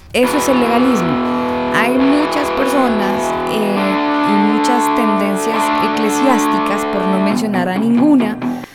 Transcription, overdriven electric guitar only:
0.24 E2 B2 E3
1.99 E2 B2 E3
3.76 D3 A3 D4
5.53 D3 A3 D4
7.31 E2 B2
7.54 E2 B2
7.76 E2 C#3
7.97 E2 B2
8.20 E2 B2
8.42 E2 B2

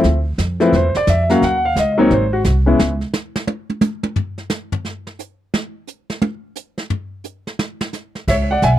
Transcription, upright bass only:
0.04 D2
0.38 F2
0.73 E2
0.95 muted upright bass stroke
1.07 F2
1.42 D#2
1.76 C#2
2.11 G#1
2.45 C2
2.79 C#2
8.28 C#2
8.62 B1

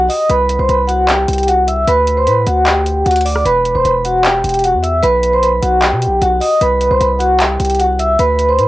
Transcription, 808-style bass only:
0.30 C2
0.59 C2
0.69 C2
1.28 C2
1.87 D2
2.27 A2
2.47 D2
3.06 D2
3.45 E1
3.75 E1
3.85 E1
4.44 E1
4.74 E2
5.03 B1
5.63 B1
5.92 B2
6.07 B1
6.22 B1
6.61 C2
6.91 C2
7.01 C2
7.60 C2
8.19 D2
8.59 A2

